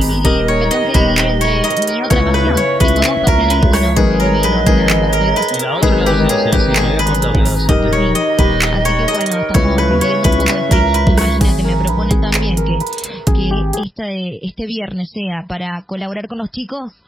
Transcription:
Already playing: 808-style bass G#1, felt piano G#3 D#4 A#4 B4, flute section G#4 D#5 A#5, guzheng G#4 B4
0.01 open hi-hat
0.24 808-style bass D#1, felt piano D#3 D#4 G4 A#4, flute section G4 D#5, guzheng D#5, kick, closed hi-hat
0.48 pan flute C#5, guzheng C#5
0.71 guzheng D#5, pan flute D#5, closed hi-hat
0.94 808-style bass D#1, felt piano D#3 D#4 G4, guzheng B4, kick, closed hi-hat
1.18 clap, closed hi-hat
1.41 guzheng C#5, closed hi-hat
1.64 guzheng D#5, closed hi-hat
1.70 closed hi-hat
1.77 closed hi-hat
1.82 closed hi-hat
1.87 pan flute A#4, closed hi-hat
2.10 808-style bass C#2, felt piano C#3 C#4 E4 B4, guzheng C#5, flute section C#5 E5 C#6, kick, closed hi-hat
2.34 pan flute B4, guzheng B4, cross-stick
2.46 808-style bass D#2, felt piano C#3 C#4 E4 B4
2.57 pan flute C#5, guzheng C#5, closed hi-hat
2.80 808-style bass C#2, felt piano C#3 C#4 E4 B4, guzheng B4, pan flute E5, kick, closed hi-hat
2.88 closed hi-hat
2.96 closed hi-hat
3.04 clap, closed hi-hat
3.27 808-style bass C#2, guzheng A#4, kick, closed hi-hat
3.50 guzheng B4, closed hi-hat
3.63 808-style bass C#2, kick
3.73 guzheng C#5, cross-stick, open hi-hat
3.96 808-style bass G#1, felt piano G#3 D#4 A#4 B4, guzheng G#4, flute section G#4 A#5, kick, closed hi-hat
4.20 guzheng A#4, pan flute C#5
4.43 808-style bass A#1, guzheng B4, pan flute D#5, closed hi-hat
4.66 808-style bass G#1, felt piano G#3 D#4 A#4 B4, guzheng G#4, kick, closed hi-hat
4.90 clap, closed hi-hat
5.13 guzheng A#4, closed hi-hat
5.36 guzheng B4, closed hi-hat
5.42 closed hi-hat
5.48 closed hi-hat
5.54 closed hi-hat
5.59 pan flute A#4, closed hi-hat
5.82 808-style bass G#1, felt piano G#3 D#4 A#4 B4, guzheng G#4, kick, closed hi-hat
6.06 guzheng G4, pan flute B4
6.18 felt piano G#3 D#4 A#4 B4
6.29 guzheng G#4, pan flute C#5, closed hi-hat
6.52 808-style bass G#1, felt piano G#3 D#4 B4, guzheng G4, pan flute B4, kick, closed hi-hat
6.76 guzheng G#4, clap, closed hi-hat
6.99 guzheng B4, closed hi-hat
7.07 closed hi-hat
7.15 closed hi-hat
7.22 closed hi-hat
7.35 808-style bass G#1, kick
7.45 open hi-hat
7.68 808-style bass D#1, felt piano D#3 D#4 G4 A#4, flute section G4 D#5, guzheng D#5, kick, closed hi-hat
7.92 pan flute C#5, guzheng C#5
8.15 guzheng D#5, pan flute D#5, closed hi-hat
8.38 808-style bass D#1, felt piano D#3 D#4 G4, guzheng B4, kick, closed hi-hat
8.62 clap, closed hi-hat
8.85 guzheng C#5, closed hi-hat
9.08 guzheng D#5, closed hi-hat
9.15 closed hi-hat
9.21 closed hi-hat
9.26 closed hi-hat
9.31 pan flute A#4, closed hi-hat
9.54 808-style bass C#2, felt piano C#3 C#4 E4 B4, flute section B4 E5 C#6, guzheng C#5, kick, closed hi-hat
9.78 pan flute B4, guzheng B4, cross-stick
9.90 808-style bass D#2, felt piano C#3 C#4 E4 B4
10.01 pan flute C#5, guzheng C#5, closed hi-hat
10.24 808-style bass C#2, felt piano C#3 C#4 E4 B4, guzheng B4, pan flute E5, kick, closed hi-hat
10.32 closed hi-hat
10.40 closed hi-hat
10.48 clap, closed hi-hat
10.71 808-style bass C#2, guzheng A#4, kick, closed hi-hat
10.94 guzheng B4, closed hi-hat
11.07 808-style bass C#2, kick
11.18 guzheng C#5, cross-stick, open hi-hat
11.41 808-style bass G#1, guzheng G#4, kick, closed hi-hat, crash
11.64 guzheng A#4
11.87 808-style bass A#1, guzheng B4, closed hi-hat
12.11 808-style bass G#1, guzheng G#4, kick, closed hi-hat
12.34 clap, closed hi-hat
12.57 guzheng A#4, closed hi-hat
12.80 guzheng B4, closed hi-hat
12.87 closed hi-hat
12.93 closed hi-hat
12.98 closed hi-hat
13.04 closed hi-hat
13.27 808-style bass G#1, guzheng G#4, kick, closed hi-hat
13.51 guzheng G4
13.73 guzheng G#4, closed hi-hat

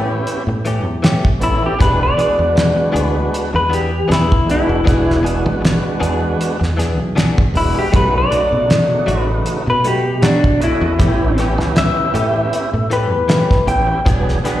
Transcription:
Already playing: fingered electric bass A2, tonewheel organ B3 C#4 E4 G4
0.27 closed hi-hat
0.47 fingered electric bass A2, muted clean electric guitar stroke
0.65 clean electric guitar E3 A3 C#4 G4, closed hi-hat
0.85 fingered electric bass E2, muted clean electric guitar stroke
1.03 clean electric guitar E3 A3 C#4 G4, snare, closed hi-hat
1.25 muted fingered electric bass stroke, kick
1.40 fingered electric bass A1, tonewheel organ B3 C#4 E4 A4, clean electric guitar E4, muted clean electric guitar stroke, closed hi-hat
1.62 clean electric guitar G4, muted clean electric guitar stroke
1.78 fingered electric bass E1, clean electric guitar E3 B3 D4 G#4 B4, tonewheel organ G#3 B3 D4 F#4, kick, closed hi-hat
2.03 clean electric guitar D5
2.17 clean electric guitar E3 B3 D4 G#4, tonewheel organ G#3 B3 D4 F#4, closed hi-hat
2.38 fingered electric bass E2, muted clean electric guitar stroke
2.55 muted clean electric guitar stroke, snare, closed hi-hat
2.76 muted clean electric guitar stroke
2.92 fingered electric bass D2, clean electric guitar E3 B3 D4 G#4, closed hi-hat
3.06 clean electric guitar B4
3.14 muted clean electric guitar stroke
3.34 closed hi-hat
3.53 fingered electric bass E2, clean electric guitar B4, muted clean electric guitar stroke
3.69 clean electric guitar E3 B3 D4 G#4, closed hi-hat
3.74 clean electric guitar G4
3.91 muted clean electric guitar stroke
4.08 fingered electric bass E2, clean electric guitar E3 B3 D4 G#4, closed hi-hat
4.12 clean electric guitar E4, snare
4.32 kick
4.46 tonewheel organ G#3 B3 D4 F#4, muted clean electric guitar stroke, closed hi-hat
4.51 clean electric guitar E4
4.67 fingered electric bass E1, muted clean electric guitar stroke
4.84 fingered electric bass E1, clean electric guitar E3 B3 D4 G#4, tonewheel organ G#3 B3 D4 F#4, kick, closed hi-hat
5.10 snare
5.22 clean electric guitar E3 B3 D4 G#4, tonewheel organ G#3 B3 D4 F#4, closed hi-hat
5.44 fingered electric bass G#1, muted clean electric guitar stroke
5.61 muted clean electric guitar stroke, closed hi-hat
5.65 snare
5.83 muted clean electric guitar stroke
6.00 fingered electric bass E2, clean electric guitar E3 B3 D4 G#4, closed hi-hat
6.22 muted clean electric guitar stroke
6.41 closed hi-hat
6.60 fingered electric bass E2, muted clean electric guitar stroke, snare
6.77 clean electric guitar E3 B3 D4 G#4, snare, closed hi-hat
6.99 fingered electric bass B1, muted clean electric guitar stroke
7.16 clean electric guitar E3 B3 D4 G#4, snare, closed hi-hat
7.38 kick
7.54 fingered electric bass E1, tonewheel organ G#3 B3 D4 F#4, clean electric guitar E4, muted clean electric guitar stroke, open hi-hat
7.75 clean electric guitar G4, muted clean electric guitar stroke
7.92 fingered electric bass B1, clean electric guitar F#3 A3 D#4 F#4 B4, tonewheel organ A3 C#4 D#4 F#4, kick, closed hi-hat
8.18 clean electric guitar D5
8.30 tonewheel organ C#3 A3 D#4 F#4, clean electric guitar F#3 A3 D#4 F#4, closed hi-hat
8.51 fingered electric bass B2, muted clean electric guitar stroke
8.69 muted clean electric guitar stroke, snare, closed hi-hat
8.90 muted clean electric guitar stroke
9.06 fingered electric bass A1, clean electric guitar F#3 A3 D#4 F#4, closed hi-hat
9.21 clean electric guitar B4
9.27 muted clean electric guitar stroke
9.46 closed hi-hat
9.66 fingered electric bass B2, clean electric guitar B4, muted clean electric guitar stroke
9.84 clean electric guitar F#3 A3 D#4 F#4 G4, closed hi-hat
10.05 muted clean electric guitar stroke
10.22 fingered electric bass B2, clean electric guitar F#3 A3 D4 D#4 F#4, snare, closed hi-hat
10.44 kick
10.60 tonewheel organ A3 C#4 F#4 D#5, clean electric guitar E4, muted clean electric guitar stroke, closed hi-hat
10.81 fingered electric bass E2, muted clean electric guitar stroke
10.98 fingered electric bass A1, clean electric guitar E3 A3 C#4 G4, tonewheel organ B3 C#4 E4 G4, kick, closed hi-hat
11.37 clean electric guitar E3 A3 C#4 G4, tonewheel organ B3 C#4 E4 G4, snare, closed hi-hat
11.58 fingered electric bass C#2, muted clean electric guitar stroke, snare
11.75 clean electric guitar E5, muted clean electric guitar stroke, snare, closed hi-hat
11.96 muted clean electric guitar stroke
12.14 fingered electric bass A2, clean electric guitar E3 A3 C#4 G4, closed hi-hat
12.36 muted clean electric guitar stroke
12.53 closed hi-hat
12.73 fingered electric bass A2, muted clean electric guitar stroke
12.90 clean electric guitar E3 A3 C#4 G4 B4, closed hi-hat
13.11 fingered electric bass E2, muted clean electric guitar stroke
13.28 clean electric guitar E3 A3 C#4 G4, snare, closed hi-hat
13.51 muted fingered electric bass stroke, kick, snare
13.67 fingered electric bass A1, tonewheel organ B3 C#4 E4 G4, clean electric guitar G5, muted clean electric guitar stroke, closed hi-hat
13.87 muted clean electric guitar stroke
14.05 fingered electric bass E1, clean electric guitar E3 B3 D4 G#4, tonewheel organ F#3 B3 D4 G#4, kick, closed hi-hat
14.28 snare
14.43 clean electric guitar E3 B3 D4 G#4, tonewheel organ F#3 B3 D4 B4, snare, closed hi-hat

